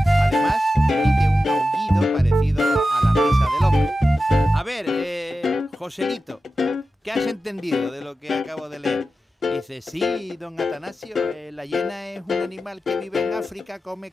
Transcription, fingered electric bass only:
X:1
M:4/4
L:1/16
Q:1/4=105
K:Glyd
V:1 name="Fingered electric bass" clef=bass
G,,,2 z3 D,, z =C,, G,,,2 z3 G,, z F,,, | G,,,2 z3 A,,, z =C,, z G,,,2 z D,, z G,,, ^G,,, | z16 | z16 |
z16 | z16 |]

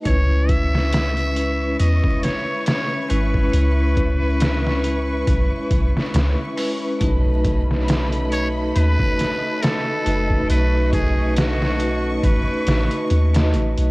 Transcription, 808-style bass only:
X:1
M:4/4
L:1/16
Q:"Swing 16ths" 1/4=69
K:C#m
V:1 name="808-style bass" clef=bass
C,,8 E,, z4 z G,,,2 | C,,8 B,,, z B,,, z C,, z3 | B,,,8 D,, z4 z F,,,2 | B,,,8 A,,, z A,,, z D,,2 A,,, B,,, |]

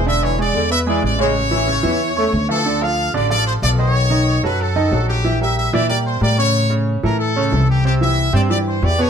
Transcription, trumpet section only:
X:1
M:4/4
L:1/8
Q:1/4=185
K:Aphr
V:1 name="Trumpet section"
e ^c d2 e d d c- | ^c6- c A- | A f2 d d c d ^c- | ^c3 =B A3 G- |
G e e d d c d ^c- | ^c z2 B A3 G | G e2 d d c d ^c |]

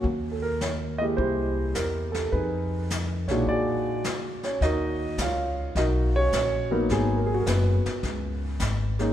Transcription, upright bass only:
X:1
M:4/4
L:1/8
Q:"Swing" 1/4=105
K:Ebm
V:1 name="Upright bass" clef=bass
E,,4 =C,,2 =E,,2 | F,,3 C,, z4 | E,,2 D,,2 C,,2 B,,,2 | A,,,2 G,,, z D,,2 A,,,2 |]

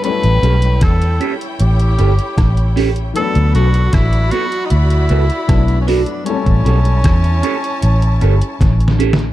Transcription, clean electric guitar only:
X:1
M:4/4
L:1/8
Q:1/4=77
K:Amix
V:1 name="Clean electric guitar"
z [CGA] z [CGA] z [CGA] z [CGA] | z [B,FA] z [B,FA] z [B,FA] z [B,FA] | z [CGA] z [CGA] z [CGA] z [CGA] |]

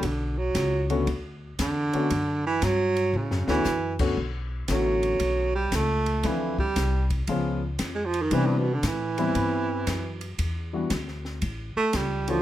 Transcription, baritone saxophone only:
X:1
M:4/4
L:1/16
Q:"Swing" 1/4=116
K:Bm
V:1 name="Baritone saxophone" clef=bass
D,2 F,4 z6 D,4- | D,2 E,2 F,4 C,2 E,4 z2 | z4 F,6 G,2 A,4 | E,2 G,4 z6 z ^G, ^E, ^D, |
E, G,, B,, D, E,12 | z8 z2 A,2 G,2 ^E,2 |]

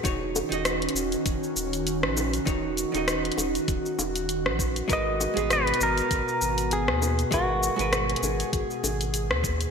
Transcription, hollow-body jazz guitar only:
X:1
M:4/4
L:1/16
Q:"Swing 16ths" 1/4=99
K:G#m
V:1 name="Hollow-body jazz guitar"
[D,DFc]3 [D,DFd]12- [D,DFd] | [D,DFc]3 [D,DFd]12- [D,DFd] | [G,FAB]3 [G,B,FG]12- [G,B,FG] | [G,FAB]3 [G,FAB]12- [G,FAB] |]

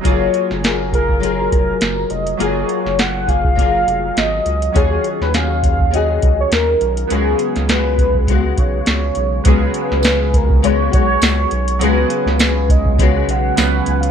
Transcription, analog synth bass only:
X:1
M:4/4
L:1/16
Q:"Swing 16ths" 1/4=102
K:C#mix
V:1 name="Analog synth bass" clef=bass
F,,,2 z F,,,6- F,,, E,,,2 F,,,2 E,,,2 | F,,,2 z F,,,6- F,,, E,,,2 G,,,2 C,,2 | D,,2 z D,,6- D,, C,,2 D,,2 B,,,2 | C,,2 z C,,6- C,, B,,,2 C,,2 B,,,2 |
C,,2 z C,,6- C,, B,,,2 C,,2 B,,,2 | C,,2 z C,,6- C,, B,,,2 C,,2 C,,2 |]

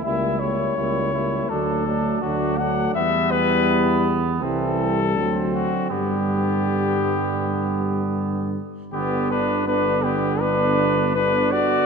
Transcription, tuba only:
X:1
M:4/4
L:1/8
Q:1/4=81
K:G
V:1 name="Tuba" clef=bass
^C,,2 C,,2 D,,2 D,,2 | E,,4 C,,2 D,,2 | G,,6- G,, z | G,,,8 |]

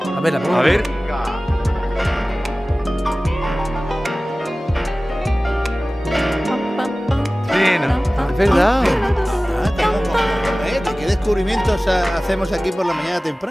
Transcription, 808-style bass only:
X:1
M:4/4
L:1/16
Q:"Swing 16ths" 1/4=75
K:F#
V:1 name="808-style bass" clef=bass
z3 F,,,4 F,,, F,,,2 F,,,3 F,,,2 E,,, | D,,,4 z3 D,,,3 A,,,6 | z3 G,,2 z2 G,,, G,,,2 G,,,3 G,,,3 | F,,,6- F,,, F,,,3 F,,,4- F,,, z |]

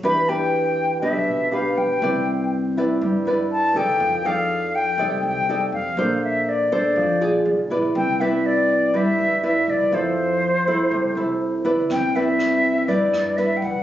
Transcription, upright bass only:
X:1
M:4/4
L:1/8
Q:1/4=122
K:C
V:1 name="Upright bass" clef=bass
E,,4 B,,, B,,,2 E,, | C,,4 G,, G,,2 C,, | F,,4 C,, C,,2 F,, | _B,,,4 F,, B,,, =B,,, _B,,, |
C,,4 G,, G,,2 C,, | F,,4 C,, C,,2 D,, | C,,4 G,, G,,2 C,, |]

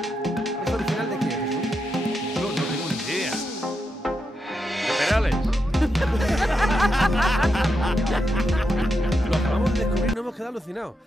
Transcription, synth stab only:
X:1
M:4/4
L:1/8
Q:"Swing 16ths" 1/4=142
K:Fm
V:1 name="Synth stab" clef=bass
z [F,A,C] z [F,A,C] z4 | z [F,A,C] z [F,A,C] z4 | z [F,A,C] z [F,A,C] z3 [F,A,C] | z [F,A,C] z [F,A,C] z4 |
z [F,A,C] z [F,A,C] z4 | z [F,A,C] z [F,A,C] z4 |]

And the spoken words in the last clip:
es original de quién, Jesús? Yo no tengo ni idea. Mm. De Perales. Lo acabamos de descubrir, no hemos quedado alucinados.